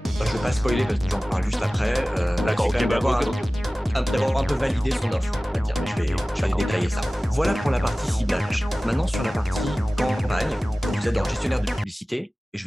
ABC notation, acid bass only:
X:1
M:4/4
L:1/16
Q:1/4=142
K:G#phr
V:1 name="Acid bass" clef=bass
G,, G, G,,, z A,, G,, G,, G,, G, F,, G,,, z A,, G,, B, G,, | G,, G, G,,, z A,, G,, G,, G,, G, F,, G,,, z A,, G,, B, G,, | G,, G, G,,, z A,, G,, G,, G,, G, F,, G,,, z A,, G,, B, G,, | G,, G, G,,, z A,, G,, G,, G,, G, F,, G,,, z A,, G,, B, G,, |
G,, G, G,,, z A,, G,, G,, G,, G, F,, G,,, z A,, G,, B, G,, | G,, G, G,,, z A,, G,, G,, G,, G, F,, G,,, z A,, G,, B, G,, | G,, G, G,,, z A,, G,, G,, G,, G, F,, G,,, z A,, G,, B, G,, |]